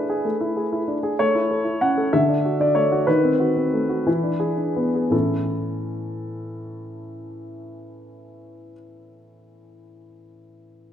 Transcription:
0.00 0.23 A3 soft
0.00 0.19 D4 soft
0.00 0.27 E4 soft
0.00 0.09 G#4 soft
0.00 0.88 B4 medium
0.09 0.34 G#4 soft
0.25 1.16 A3 soft
0.41 0.66 E4 soft
0.57 0.81 G#4 soft
0.72 0.97 E4 soft
0.88 1.12 D4 soft
1.03 1.19 G#4 soft
1.19 2.10 A3 soft
1.19 1.81 C#5 medium
1.35 1.60 E4 soft
1.51 1.75 A4 soft
1.64 1.90 E4 soft
1.81 2.07 C#4 soft
1.81 2.13 F#5 medium
1.98 2.13 A4 soft
2.13 3.05 D3 soft
2.13 2.60 E5 medium
2.29 2.54 D4 soft
2.45 2.70 F#4 soft
2.60 2.85 D4 soft
2.60 2.76 D5 medium
2.75 3.01 A3 soft
2.75 3.07 C#5 medium
2.92 3.08 F#4 soft
3.07 4.04 D#3 soft
3.07 4.77 B4 medium
3.23 3.50 C4 soft
3.40 3.66 F#4 soft
3.56 3.83 C4 soft
3.73 4.00 A3 soft
3.89 4.07 F#4 soft
4.07 5.10 E3 soft
4.23 4.52 D4 soft
4.40 4.69 G#4 soft
4.58 4.87 D4 soft
4.76 5.05 B3 soft
4.95 5.13 G#4 soft
5.10 8.71 A2 soft
5.10 8.72 E3 soft
5.10 8.73 C#4 soft
5.10 8.73 E4 soft
5.10 8.73 A4 soft

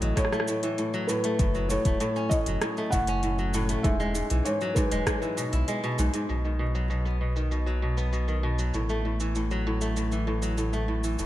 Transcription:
0.00 0.12 A1 medium
0.00 0.16 A2 medium
0.00 0.62 E3 medium
0.00 0.93 F#3 medium
0.00 0.32 A3 medium
0.00 0.35 B3 medium
0.00 0.18 D#5 loud
0.00 closed hi-hat soft
0.00 shaker soft
0.16 0.47 A2 medium
0.16 1.11 C#5 medium
0.16 kick medium
0.16 cross-stick soft
0.16 closed hi-hat soft
0.16 shaker soft
0.25 cross-stick soft
0.32 1.24 A3 medium
0.32 cross-stick soft
0.32 shaker soft
0.40 cross-stick medium
0.48 0.77 A2 medium
0.48 shaker medium
0.63 1.44 E3 medium
0.63 closed hi-hat medium
0.63 shaker soft
0.78 1.08 A2 medium
0.78 closed hi-hat soft
0.78 shaker soft
0.94 1.44 F#3 medium
0.94 shaker soft
1.07 1.39 A2 medium
1.07 1.65 B4 medium
1.07 shaker medium
1.24 1.85 A3 medium
1.24 closed hi-hat medium
1.24 shaker soft
1.39 1.77 F#1 loud
1.39 1.69 A2 medium
1.39 kick loud
1.39 closed hi-hat soft
1.39 shaker soft
1.55 2.46 F#3 medium
1.55 shaker soft
1.69 1.99 A2 loud
1.69 2.32 C#5 medium
1.69 shaker medium
1.85 1.96 E1 loud
1.85 2.77 A3 medium
1.85 kick medium
1.85 closed hi-hat medium
1.85 shaker soft
2.00 2.30 A2 loud
2.00 closed hi-hat soft
2.00 shaker soft
2.16 3.08 C#4 medium
2.16 shaker soft
2.29 2.62 A2 medium
2.29 2.93 D#5 medium
2.29 kick medium
2.29 shaker medium
2.46 2.57 F#1 medium
2.46 3.38 F#3 medium
2.46 closed hi-hat medium
2.46 shaker soft
2.61 2.92 A2 medium
2.61 cross-stick medium
2.61 closed hi-hat soft
2.61 shaker soft
2.77 3.69 A3 medium
2.77 shaker soft
2.90 3.76 F#1 medium
2.90 3.22 A2 loud
2.90 3.79 F#5 loud
2.90 kick medium
2.90 shaker medium
3.07 4.82 C#4 loud
3.07 closed hi-hat medium
3.07 shaker soft
3.23 3.53 A2 medium
3.23 closed hi-hat soft
3.23 shaker soft
3.38 3.89 F#3 medium
3.38 shaker soft
3.54 3.89 A2 loud
3.54 shaker medium
3.69 3.90 A3 medium
3.69 closed hi-hat medium
3.69 shaker soft
3.83 4.22 E1 medium
3.83 4.14 G#2 loud
3.83 4.47 E5 medium
3.83 kick loud
3.83 closed hi-hat soft
3.83 shaker soft
4.00 4.90 G#3 medium
4.00 shaker soft
4.15 4.45 G#2 medium
4.15 shaker medium
4.30 4.41 B1 loud
4.30 5.21 E3 medium
4.30 closed hi-hat medium
4.30 shaker soft
4.45 4.75 G#2 medium
4.45 4.77 C#5 medium
4.45 closed hi-hat soft
4.45 shaker soft
4.61 6.34 F#3 loud
4.61 shaker soft
4.74 5.06 G#2 loud
4.74 5.63 B4 medium
4.74 kick medium
4.74 shaker medium
4.92 5.02 E1 medium
4.92 5.67 G#3 medium
4.92 closed hi-hat medium
4.92 shaker soft
5.07 5.42 G#2 medium
5.07 kick medium
5.07 cross-stick medium
5.07 closed hi-hat soft
5.07 shaker soft
5.22 5.42 E3 medium
5.22 shaker soft
5.37 5.82 B2 medium
5.37 shaker medium
5.52 5.63 B1 medium
5.52 6.50 E4 medium
5.52 closed hi-hat medium
5.52 shaker soft
5.68 6.34 G#3 medium
5.68 closed hi-hat soft
5.68 shaker soft
5.84 6.03 B2 loud
5.84 shaker soft
5.99 6.09 B1 loud
5.99 6.13 G#2 loud
5.99 shaker medium
6.14 6.34 G#2 medium
6.14 closed hi-hat medium
6.14 shaker soft
6.29 8.71 B1 medium
6.29 6.49 B2 medium
6.29 shaker soft
6.44 6.65 D#3 medium
6.44 shaker soft
6.59 6.89 B2 medium
6.75 7.41 F#3 medium
6.75 shaker medium
6.90 7.20 B2 medium
6.90 shaker soft
7.05 7.97 B3 medium
7.05 shaker soft
7.21 7.41 B2 medium
7.36 7.57 D#3 medium
7.36 shaker medium
7.51 7.81 B2 medium
7.51 shaker soft
7.66 8.33 F#3 medium
7.66 shaker soft
7.82 8.11 B2 medium
7.97 9.84 B3 medium
7.97 shaker medium
8.13 8.33 B2 medium
8.13 shaker soft
8.28 8.48 D#3 medium
8.28 shaker soft
8.43 8.79 B2 medium
8.59 8.79 F#3 medium
8.59 shaker medium
8.74 11.16 A1 medium
8.74 9.04 A2 medium
8.74 shaker soft
8.89 9.81 A3 medium
8.89 shaker soft
9.05 9.35 A2 medium
9.20 10.11 E3 medium
9.20 shaker medium
9.35 9.66 A2 medium
9.35 shaker soft
9.51 10.41 F#3 medium
9.51 shaker soft
9.67 9.96 A2 medium
9.81 10.73 A3 medium
9.81 shaker medium
9.96 10.26 A2 medium
9.96 shaker soft
10.12 11.03 E3 medium
10.12 shaker soft
10.27 10.57 A2 medium
10.42 11.24 F#3 medium
10.42 shaker medium
10.58 10.87 A2 medium
10.58 shaker soft
10.73 11.25 A3 medium
10.73 shaker soft
10.88 11.18 A2 medium
11.04 11.24 E3 medium
11.04 shaker medium
11.19 11.25 F#1 medium
11.19 11.25 A2 medium
11.19 shaker soft

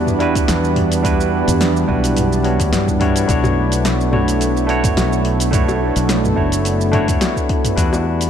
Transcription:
0.00 0.43 E2 loud
0.00 3.25 E3 medium
0.00 0.18 G3 medium
0.00 3.25 G3 medium
0.00 7.74 B3 medium
0.00 0.19 D4 medium
0.00 7.74 D4 medium
0.00 0.20 E4 medium
0.00 0.21 F#4 medium
0.00 0.22 B4 loud
0.07 mid tom medium
0.07 shaker soft
0.18 1.00 G3 medium
0.18 1.01 D4 medium
0.18 1.01 E4 medium
0.18 1.02 F#4 medium
0.18 1.02 B4 loud
0.18 open hi-hat soft
0.35 kick loud
0.35 open hi-hat soft
0.35 shaker medium
0.48 1.42 E2 medium
0.48 snare loud
0.48 open hi-hat medium
0.48 shaker medium
0.64 shaker soft
0.76 mid tom medium
0.76 open hi-hat soft
0.92 open hi-hat medium
0.92 shaker medium
1.02 1.84 G3 medium
1.02 1.85 D4 medium
1.02 1.85 E4 medium
1.02 1.86 F#4 medium
1.02 1.86 B4 loud
1.02 kick loud
1.02 open hi-hat medium
1.02 shaker medium
1.21 shaker soft
1.48 1.83 E2 loud
1.48 mid tom medium
1.48 open hi-hat soft
1.48 shaker medium
1.61 snare loud
1.61 open hi-hat medium
1.61 shaker medium
1.77 shaker soft
1.87 2.60 B1 medium
1.87 2.41 G3 medium
1.87 2.41 D4 medium
1.87 2.41 E4 medium
1.87 2.42 F#4 medium
1.87 2.42 B4 medium
1.87 kick medium
2.04 open hi-hat soft
2.04 shaker medium
2.17 mid tom medium
2.17 open hi-hat medium
2.17 shaker medium
2.33 shaker soft
2.43 2.97 G3 medium
2.43 2.97 D4 medium
2.43 2.98 E4 medium
2.43 2.98 F#4 medium
2.43 2.98 C#5 medium
2.43 open hi-hat soft
2.60 2.70 D2 loud
2.60 kick loud
2.60 open hi-hat soft
2.60 shaker medium
2.73 3.24 G2 medium
2.73 snare loud
2.73 open hi-hat medium
2.73 shaker medium
2.88 kick medium
2.88 mid tom medium
2.88 shaker soft
3.00 3.09 G3 medium
3.00 3.09 D4 medium
3.00 3.10 E4 medium
3.00 3.10 F#4 medium
3.00 3.10 C#5 loud
3.00 kick loud
3.00 open hi-hat soft
3.16 open hi-hat soft
3.16 shaker medium
3.27 4.92 B1 medium
3.27 4.09 A3 medium
3.27 7.73 A3 medium
3.27 4.09 D4 medium
3.27 4.10 E4 medium
3.27 4.10 F#4 medium
3.27 4.11 C#5 medium
3.27 kick loud
3.27 open hi-hat medium
3.27 shaker medium
3.44 mid tom medium
3.44 high bongo medium
3.44 shaker soft
3.72 open hi-hat soft
3.72 shaker medium
3.85 snare medium
3.85 open hi-hat medium
3.85 shaker medium
4.01 shaker soft
4.12 4.65 A3 medium
4.12 4.66 D4 medium
4.12 4.66 E4 medium
4.12 4.66 F#4 medium
4.12 4.66 C#5 medium
4.12 mid tom medium
4.12 high bongo medium
4.28 open hi-hat soft
4.28 shaker medium
4.41 open hi-hat medium
4.41 shaker medium
4.57 shaker soft
4.67 5.49 A3 loud
4.67 5.49 D4 medium
4.67 5.50 E4 medium
4.67 5.50 F#4 medium
4.67 5.51 C#5 loud
4.67 open hi-hat soft
4.84 kick loud
4.84 mid tom medium
4.84 open hi-hat soft
4.84 shaker medium
4.97 5.90 B1 medium
4.97 snare medium
4.97 open hi-hat medium
4.97 high bongo medium
4.97 shaker medium
5.13 shaker soft
5.25 open hi-hat soft
5.40 open hi-hat soft
5.40 shaker medium
5.51 6.33 A3 medium
5.51 6.34 D4 medium
5.51 6.34 E4 medium
5.51 6.34 F#4 medium
5.51 6.35 C#5 medium
5.51 kick loud
5.51 mid tom medium
5.51 open hi-hat medium
5.51 shaker medium
5.68 high bongo medium
5.68 shaker soft
5.96 6.32 B1 loud
5.96 open hi-hat soft
5.96 shaker medium
6.09 snare loud
6.09 open hi-hat medium
6.09 shaker medium
6.24 mid tom medium
6.24 shaker soft
6.36 7.16 F#1 medium
6.36 6.90 A3 medium
6.36 6.90 D4 medium
6.36 6.90 E4 medium
6.36 6.90 F#4 medium
6.36 6.90 C#5 medium
6.36 kick medium
6.52 open hi-hat soft
6.52 shaker medium
6.65 open hi-hat medium
6.65 shaker medium
6.81 shaker soft
6.91 7.73 A3 loud
6.91 7.74 D4 medium
6.91 7.74 E4 medium
6.91 7.75 F#4 medium
6.91 7.75 C#5 loud
6.91 mid tom medium
6.91 open hi-hat soft
7.08 kick loud
7.08 open hi-hat soft
7.08 shaker medium
7.21 snare loud
7.21 open hi-hat medium
7.21 high bongo medium
7.21 shaker medium
7.37 kick medium
7.37 shaker soft
7.49 kick loud
7.49 open hi-hat soft
7.65 mid tom medium
7.65 open hi-hat medium
7.65 shaker medium
7.75 8.30 E2 loud
7.75 8.30 E3 medium
7.75 8.30 G3 medium
7.75 8.30 B3 medium
7.75 8.30 D4 medium
7.75 8.30 E4 medium
7.75 8.30 F#4 medium
7.75 8.30 B4 medium
7.75 kick loud
7.75 open hi-hat medium
7.75 shaker medium
7.93 high bongo medium
7.93 shaker soft
8.21 open hi-hat soft
8.21 shaker medium

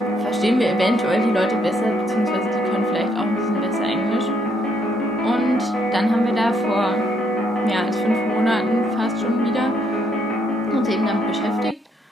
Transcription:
0.00 0.42 G#3 medium
0.00 0.23 B3 medium
0.06 1.51 G#2 medium
0.25 0.60 B3 medium
0.42 1.15 F#3 medium
0.61 0.97 B3 medium
0.80 2.26 D#4 medium
0.98 1.33 B3 medium
1.16 1.88 F#3 medium
1.34 1.70 B3 medium
1.52 2.99 G#2 medium
1.72 2.07 B3 medium
1.90 2.62 F#3 medium
2.09 2.44 B3 medium
2.27 3.07 D#4 medium
2.45 2.81 B3 medium
2.64 3.07 F#3 medium
2.82 3.07 B3 medium
2.99 4.44 A2 medium
3.18 3.54 C#4 medium
3.36 4.09 G#3 medium
3.55 3.90 C#4 medium
3.74 5.17 E4 medium
3.91 4.27 C#4 medium
4.09 4.82 G#3 medium
4.28 4.63 C#4 medium
4.46 5.55 A2 medium
4.64 4.99 C#4 medium
4.82 6.29 G#3 medium
5.00 5.36 C#4 medium
5.19 5.62 E4 medium
5.37 5.62 C#4 medium
5.55 5.91 G#2 medium
5.74 6.09 B3 medium
5.92 7.36 G#2 medium
6.10 6.45 B3 medium
6.29 6.99 F#3 medium
6.46 6.81 B3 medium
6.64 8.09 D#4 medium
6.82 7.17 B3 medium
7.00 7.72 F#3 medium
7.18 7.54 B3 medium
7.37 8.83 G#2 medium
7.55 7.91 B3 medium
7.74 8.46 F#3 medium
7.92 8.28 B3 medium
8.10 8.91 D#4 medium
8.29 8.65 B3 medium
8.48 8.92 F#3 medium
8.67 8.92 B3 medium
8.83 10.29 A2 medium
9.03 9.38 C#4 medium
9.21 9.92 G#3 medium
9.39 9.73 C#4 medium
9.56 11.02 E4 medium
9.74 10.11 C#4 medium
9.93 10.67 G#3 medium
10.12 10.48 C#4 medium
10.30 11.40 A2 medium
10.49 10.84 C#4 medium
10.67 11.71 G#3 medium
10.85 11.20 C#4 medium
11.03 11.48 E4 medium
11.22 11.48 C#4 medium
11.40 11.71 G#2 medium
11.58 11.71 B3 medium

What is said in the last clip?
verstehen wir eventuell die Leute besser, beziehungsweise die können vielleicht auch ein bisschen besser Englisch. Und dann haben wir da vor mehr als fünf Monaten fast schon wieder uns eben damit beschäftigt.